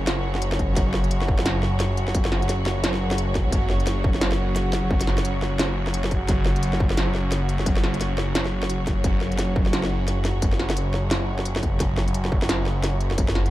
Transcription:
0.00 0.76 F#1 medium
0.00 13.50 C#3 medium
0.00 13.50 F#3 medium
0.00 13.50 F#4 medium
0.00 13.50 C#5 medium
0.07 snare loud
0.07 snare medium
0.07 closed hi-hat medium
0.35 snare medium
0.42 closed hi-hat medium
0.52 snare medium
0.59 kick medium
0.59 closed hi-hat soft
0.76 2.06 F#1 loud
0.76 kick loud
0.76 snare medium
0.76 closed hi-hat medium
0.94 snare medium
1.04 closed hi-hat soft
1.11 closed hi-hat medium
1.21 snare medium
1.28 kick loud
1.39 snare medium
1.46 snare loud
1.46 closed hi-hat medium
1.63 snare medium
1.80 snare medium
1.80 closed hi-hat medium
1.97 closed hi-hat soft
2.08 2.14 F#1 medium
2.08 snare medium
2.15 2.31 F#1 loud
2.15 kick loud
2.15 closed hi-hat medium
2.25 snare medium
2.32 3.47 F#1 medium
2.32 snare medium
2.42 closed hi-hat soft
2.49 snare medium
2.49 closed hi-hat medium
2.66 snare medium
2.84 snare loud
2.84 closed hi-hat medium
2.94 snare medium
3.11 snare medium
3.11 closed hi-hat soft
3.18 closed hi-hat medium
3.35 kick medium
3.35 snare medium
3.35 closed hi-hat soft
3.46 3.52 C#2 medium
3.52 4.82 F#1 loud
3.52 kick loud
3.52 closed hi-hat medium
3.70 snare medium
3.80 closed hi-hat soft
3.87 snare medium
3.87 closed hi-hat medium
4.04 kick loud
4.14 snare medium
4.21 snare loud
4.21 closed hi-hat medium
4.32 snare medium
4.56 snare medium
4.56 closed hi-hat medium
4.73 snare medium
4.73 closed hi-hat soft
4.84 4.90 F#1 medium
4.91 5.07 F#1 loud
4.91 kick loud
5.01 snare medium
5.01 closed hi-hat medium
5.07 6.28 F#1 medium
5.07 snare medium
5.18 snare medium
5.18 closed hi-hat soft
5.25 closed hi-hat medium
5.42 snare medium
5.59 snare loud
5.59 snare medium
5.59 closed hi-hat medium
5.87 snare medium
5.94 closed hi-hat medium
6.04 snare medium
6.11 kick medium
6.11 closed hi-hat soft
6.28 7.58 F#1 loud
6.28 kick loud
6.28 snare medium
6.28 closed hi-hat medium
6.46 snare medium
6.56 closed hi-hat soft
6.63 closed hi-hat medium
6.73 snare medium
6.80 kick loud
6.90 snare medium
6.97 snare loud
6.97 closed hi-hat medium
7.15 snare medium
7.32 snare medium
7.32 closed hi-hat medium
7.49 closed hi-hat soft
7.59 7.66 F#1 medium
7.59 snare medium
7.66 7.83 F#1 loud
7.66 kick loud
7.66 closed hi-hat medium
7.77 snare medium
7.84 9.03 F#1 medium
7.84 snare medium
7.94 closed hi-hat soft
8.01 snare medium
8.01 closed hi-hat medium
8.18 snare medium
8.35 snare loud
8.35 closed hi-hat medium
8.45 snare medium
8.63 snare medium
8.70 closed hi-hat medium
8.87 kick medium
8.87 snare soft
8.87 closed hi-hat soft
9.04 10.34 F#1 loud
9.04 kick loud
9.04 closed hi-hat medium
9.21 snare medium
9.32 closed hi-hat soft
9.39 snare medium
9.39 closed hi-hat medium
9.56 kick loud
9.66 snare medium
9.73 snare loud
9.73 closed hi-hat medium
9.83 snare medium
10.08 snare soft
10.08 closed hi-hat medium
10.25 snare medium
10.25 closed hi-hat soft
10.36 10.42 F#1 medium
10.42 10.58 F#1 loud
10.42 kick loud
10.42 closed hi-hat medium
10.53 snare medium
10.59 11.79 F#1 medium
10.59 snare medium
10.70 snare medium
10.70 closed hi-hat soft
10.77 closed hi-hat medium
10.94 snare medium
11.11 snare loud
11.11 snare medium
11.11 closed hi-hat medium
11.39 snare medium
11.45 closed hi-hat medium
11.56 snare medium
11.63 kick medium
11.63 closed hi-hat soft
11.80 13.10 F#1 loud
11.80 kick loud
11.80 snare medium
11.80 closed hi-hat medium
11.97 snare medium
12.08 closed hi-hat soft
12.14 closed hi-hat medium
12.25 snare medium
12.32 kick loud
12.42 snare medium
12.49 snare loud
12.49 closed hi-hat medium
12.66 snare medium
12.84 snare medium
12.84 closed hi-hat medium
13.01 closed hi-hat soft
13.11 13.17 F#1 medium
13.11 snare medium
13.18 13.34 F#1 loud
13.18 kick loud
13.18 closed hi-hat medium
13.28 snare medium
13.35 13.50 F#1 medium
13.35 snare medium
13.46 closed hi-hat soft

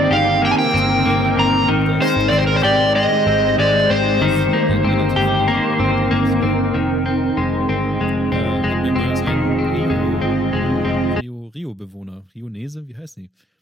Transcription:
0.00 1.68 D#3 loud
0.00 0.41 A#3 medium
0.00 0.74 C4 medium
0.00 1.65 C4 medium
0.00 4.17 D#4 medium
0.00 1.66 A#4 medium
0.00 0.14 D5 medium
0.11 0.53 G1 medium
0.11 2.03 G4 medium
0.11 0.41 F5 medium
0.42 1.04 A#3 medium
0.42 0.51 G5 medium
0.51 0.58 G#5 medium
0.58 1.39 G5 medium
0.74 1.02 G1 medium
0.74 1.37 C4 medium
1.05 1.34 G1 loud
1.05 1.75 A#3 medium
1.37 1.65 G1 loud
1.37 2.32 C4 medium
1.37 1.68 A#5 medium
1.68 1.97 G#1 loud
1.68 4.21 D#3 medium
1.68 4.19 G#3 medium
1.68 4.19 G4 medium
1.68 4.19 C5 medium
2.00 2.94 G#3 medium
2.00 2.29 C5 medium
2.16 2.30 G#1 loud
2.28 2.60 G#1 loud
2.28 3.26 C4 medium
2.28 2.37 D5 medium
2.38 2.46 C5 medium
2.47 2.55 A#4 medium
2.56 2.64 C5 medium
2.63 3.05 G#1 medium
2.63 5.16 G4 medium
2.63 2.95 D5 loud
2.95 3.57 G#3 medium
2.95 3.59 D#5 loud
3.27 3.55 G#1 loud
3.27 3.89 C4 medium
3.58 3.86 G#1 loud
3.58 4.28 G#3 medium
3.58 3.91 D5 medium
3.90 4.18 G#1 medium
3.90 4.56 C4 medium
3.90 6.07 C5 medium
4.21 4.49 G1 loud
4.21 6.74 D#3 medium
4.21 6.72 C4 medium
4.21 6.72 D#4 medium
4.21 6.72 A#4 medium
4.53 5.46 A#3 medium
4.69 4.83 G1 loud
4.84 5.13 G1 medium
4.84 5.79 C4 medium
5.16 5.58 G1 medium
5.16 6.80 G4 medium
5.48 6.10 A#3 medium
5.80 6.07 G1 loud
5.80 6.42 C4 medium
6.11 6.39 G1 loud
6.11 6.80 A#3 medium
6.43 6.71 G1 loud
6.43 7.05 C4 medium
6.74 7.30 F1 loud
6.74 9.27 D#3 medium
6.74 11.21 C4 medium
6.74 11.21 F4 medium
6.74 11.21 G#4 medium
6.74 11.21 D#5 medium
7.06 7.69 C4 soft
7.37 7.65 F1 medium
7.37 8.00 G#3 soft
7.69 7.97 G1 medium
7.69 8.32 C4 medium
8.01 8.29 F1 medium
8.01 8.63 G#3 medium
8.32 8.60 F1 medium
8.32 8.95 C4 medium
8.64 8.92 F1 medium
8.64 9.89 G#3 medium
8.96 9.23 F1 medium
8.96 9.58 C4 soft
9.27 9.83 F1 loud
9.27 11.21 D#3 medium
9.59 10.21 C4 soft
9.90 10.18 F1 medium
9.90 10.52 G#3 soft
10.21 10.50 G1 medium
10.21 10.84 C4 medium
10.53 10.81 F1 medium
10.53 11.15 G#3 medium
10.85 11.13 F1 medium
10.85 11.21 C4 soft
11.16 11.21 F1 medium
11.16 11.21 G#3 medium

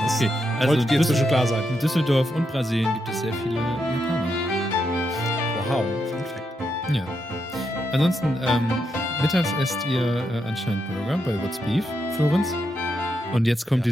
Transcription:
0.00 0.37 A2 medium
0.00 0.19 A5 medium
0.08 0.20 C4 medium
0.08 0.21 A4 soft
0.18 0.31 A3 medium
0.18 0.32 F4 medium
0.18 0.44 F5 medium
0.29 0.41 C4 medium
0.29 0.42 A4 soft
0.41 0.83 A#2 medium
0.41 0.55 A#3 medium
0.41 0.56 G4 soft
0.41 0.66 G5 medium
0.53 0.66 D4 medium
0.53 0.68 A#4 soft
0.65 0.78 A#3 medium
0.65 0.80 G4 medium
0.77 0.87 D4 soft
0.77 0.89 A#4 soft
0.88 1.38 A2 medium
0.88 1.33 F4 medium
0.88 1.40 C5 medium
0.88 0.97 F5 medium
1.13 1.38 E5 medium
1.36 1.85 A#2 medium
1.36 1.84 F4 soft
1.36 1.87 A#4 soft
1.36 1.85 D5 medium
1.85 2.34 C3 medium
1.85 2.33 F4 soft
1.85 2.37 A4 medium
1.85 2.34 C5 medium
2.34 2.43 C3 soft
2.34 2.63 E4 soft
2.34 2.64 G4 soft
2.83 2.92 A2 medium
2.83 2.91 A4 medium
2.83 2.92 A4 medium
2.83 2.92 A5 medium
3.07 3.16 G2 medium
3.07 3.15 G4 medium
3.07 3.31 G4 medium
3.07 3.16 G5 medium
3.31 3.40 F2 medium
3.31 3.39 F4 medium
3.31 3.57 F4 medium
3.31 3.40 F5 medium
3.55 3.80 D2 medium
3.55 3.77 D4 medium
3.55 3.78 D4 medium
3.55 3.64 D5 medium
3.78 4.27 E2 medium
3.78 4.24 E4 medium
3.78 4.27 E4 medium
3.78 4.25 E5 medium
4.25 4.50 F2 medium
4.25 4.48 F4 medium
4.25 4.48 F5 medium
4.49 4.71 G2 medium
4.49 4.71 G4 medium
4.49 4.57 G4 medium
4.49 4.57 G5 loud
4.71 5.14 F2 medium
4.71 5.15 C4 medium
4.71 5.19 A4 medium
4.71 4.79 A5 loud
4.93 5.16 G5 medium
5.16 5.65 A#2 medium
5.16 5.65 D4 medium
5.16 5.65 A#4 medium
5.16 5.41 F5 loud
5.39 5.62 D5 medium
5.63 6.11 C3 medium
5.63 6.14 F4 medium
5.63 6.13 A4 medium
5.63 6.34 C5 medium
6.12 6.20 C3 medium
6.12 6.40 E4 medium
6.12 6.40 G4 soft
6.59 6.67 F2 medium
6.59 6.67 C4 medium
6.59 6.68 A4 soft
6.59 6.82 A5 medium
6.83 6.91 F2 medium
6.83 6.91 C4 medium
6.83 6.92 A4 soft
6.83 6.92 G5 medium
7.06 7.15 F2 medium
7.06 7.14 C4 medium
7.06 7.14 A4 medium
7.06 7.55 F5 medium
7.29 7.39 F2 medium
7.29 7.38 C4 medium
7.29 7.39 A4 soft
7.52 7.62 C2 medium
7.52 7.60 C4 medium
7.52 7.61 A#4 medium
7.52 8.23 E5 medium
7.75 7.84 C2 medium
7.75 7.83 C4 medium
7.75 7.85 A#4 soft
7.99 8.07 C2 medium
7.99 8.07 C4 medium
7.99 8.07 A#4 medium
8.22 8.31 C2 medium
8.22 8.30 C4 medium
8.22 8.32 A#4 medium
8.45 8.55 E2 medium
8.45 8.53 C4 medium
8.45 8.54 C5 medium
8.45 8.54 A5 loud
8.69 8.78 E2 medium
8.69 8.77 C4 medium
8.69 8.78 C5 medium
8.69 8.77 G5 medium
8.94 9.03 F2 medium
8.94 9.02 D4 medium
8.94 9.02 C5 medium
8.94 9.45 F5 loud
9.19 9.27 F2 medium
9.19 9.27 D4 medium
9.19 9.27 C5 medium
9.43 9.53 G2 medium
9.43 9.52 D4 medium
9.43 9.52 B4 medium
9.43 10.19 D5 medium
9.69 9.78 G2 medium
9.69 9.77 D4 medium
9.69 9.77 B4 soft
9.94 10.03 G2 medium
9.94 10.03 F4 medium
9.94 10.02 B4 soft
10.19 10.28 G2 medium
10.19 10.27 G4 medium
10.19 10.28 B4 soft
10.43 10.93 G2 medium
10.43 10.87 G4 soft
10.43 10.93 G5 medium
10.90 11.14 E2 medium
10.90 11.14 E4 soft
10.90 12.32 G4 soft
10.90 11.16 E5 medium
11.14 11.22 F2 medium
11.14 11.22 F4 medium
11.14 11.40 F5 medium
11.37 11.45 E2 medium
11.37 11.60 E4 medium
11.37 11.61 E5 medium
11.61 11.69 D2 medium
11.61 11.85 D4 medium
11.61 11.70 D5 medium
11.84 12.29 E2 medium
11.84 12.29 E4 medium
11.84 12.31 E5 medium
12.30 12.71 F2 medium
12.30 12.43 F4 medium
12.30 12.78 F4 medium
12.30 12.53 A5 medium
12.41 12.54 D4 soft
12.52 12.65 F4 medium
12.52 12.61 F5 medium
12.63 12.75 D4 soft
12.75 13.18 F2 medium
12.75 12.89 F4 medium
12.75 13.24 A4 medium
12.75 12.98 G5 medium
12.87 13.00 D4 medium
12.99 13.12 F4 soft
12.99 13.25 F5 medium
13.10 13.22 D4 soft
13.22 13.39 G2 medium
13.22 13.36 E4 soft
13.22 13.39 G4 soft
13.22 13.39 E5 medium
13.34 13.39 C4 soft

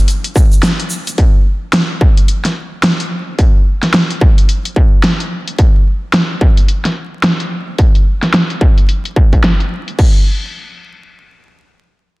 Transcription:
0.08 closed hi-hat medium
0.08 shaker soft
0.24 closed hi-hat soft
0.36 kick loud
0.36 shaker medium
0.52 shaker medium
0.63 snare loud
0.63 closed hi-hat medium
0.63 shaker soft
0.80 closed hi-hat soft
0.90 shaker loud
1.07 closed hi-hat soft
1.07 shaker medium
1.18 kick loud
1.18 closed hi-hat medium
1.73 snare loud
1.73 closed hi-hat medium
2.01 kick loud
2.17 closed hi-hat soft
2.28 closed hi-hat medium
2.45 snare soft
2.45 closed hi-hat soft
2.83 snare loud
2.83 closed hi-hat medium
3.00 closed hi-hat soft
3.39 kick loud
3.39 closed hi-hat medium
3.83 snare soft
3.83 closed hi-hat soft
3.94 snare loud
3.94 closed hi-hat medium
4.10 closed hi-hat soft
4.21 kick medium
4.38 closed hi-hat soft
4.49 closed hi-hat medium
4.65 closed hi-hat soft
4.76 kick loud
5.04 snare loud
5.04 closed hi-hat medium
5.20 closed hi-hat soft
5.48 closed hi-hat soft
5.58 kick loud
5.58 closed hi-hat medium
6.13 snare loud
6.13 closed hi-hat medium
6.41 kick medium
6.57 closed hi-hat soft
6.68 closed hi-hat medium
6.85 snare soft
6.85 closed hi-hat soft
7.24 snare loud
7.24 closed hi-hat medium
7.40 closed hi-hat soft
7.78 kick loud
7.78 closed hi-hat medium
7.95 closed hi-hat soft
8.23 snare soft
8.23 closed hi-hat soft
8.34 snare loud
8.34 closed hi-hat medium
8.50 closed hi-hat soft
8.61 kick medium
8.78 closed hi-hat soft
8.89 closed hi-hat medium
9.05 closed hi-hat soft
9.16 kick medium
9.33 kick medium
9.33 closed hi-hat soft
9.44 snare loud
9.44 closed hi-hat medium
9.60 closed hi-hat soft
9.88 closed hi-hat soft
9.99 kick loud
9.99 crash medium

